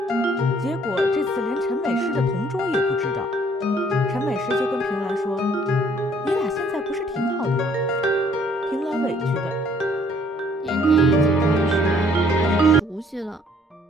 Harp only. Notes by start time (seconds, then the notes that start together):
Already playing: G4 G#4 D#5
0.10 F5
0.39 A#4
0.83 F5
0.98 G4
1.27 A#4
1.85 F5
2.15 A#4
2.59 F5
2.73 G4
3.03 A#4
3.62 D#5
3.91 G#4
4.36 D#5
4.50 G4
4.80 G#4
5.38 D#5
5.68 G#4
6.12 D#5
6.27 G4
6.56 G#4
7.16 F5
7.44 A#4
7.59 C#5
7.89 F5
8.03 G4
8.33 A#4
8.92 F5
9.21 A#4
9.36 C#5
9.65 F5
9.80 G4
10.09 A#4
10.68 F5
10.97 G#4
11.12 D5
11.42 F5
11.56 G4
11.85 G#4
12.29 C5
12.44 F5
12.74 G#4